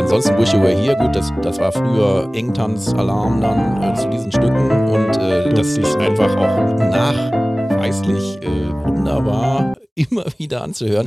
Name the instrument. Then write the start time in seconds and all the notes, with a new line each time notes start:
grand piano
Already playing: C5
0.10 A4
0.25 G2 D5
0.48 E5
0.62 B3 D4 G4 D5
0.88 E5
1.00 D2 F5
1.37 B3 D4 G4
1.58 D5
1.75 C3 C5
2.12 C4 E4 G4
2.48 G2
2.86 B1 B2
3.23 C2 C3
3.44 F5
3.57 G1 G2 G5
3.83 F5
3.97 C4 E4 G4 E5
4.34 C2 C3 D5
4.55 C5
4.70 A2 E5
4.95 C#5
5.08 C#4 E4 G4 E5
5.30 D5
5.45 D3
5.83 A3 C4 F#4 C5
6.05 A4
6.20 G2 B3 C5
6.43 E5
6.57 A2 C4 F5
6.80 E5
6.94 B2 D4 D5
7.17 E5
7.32 A2 C4 F5
7.57 E5
7.70 G2 D5
8.07 G3 B3 G4
8.46 D2
8.84 C#2 C#3
9.18 C3
9.43 F5
9.58 G3 C4 G4 G5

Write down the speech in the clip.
ansonsten Wish You Were Here, gut, das, das war früher Engtanz-Alarm dann äh, zu diesen Stücken und äh, das Mhm. Ist nie. einfach auch nachweislich äh, wunderbar immer wieder anzuhören.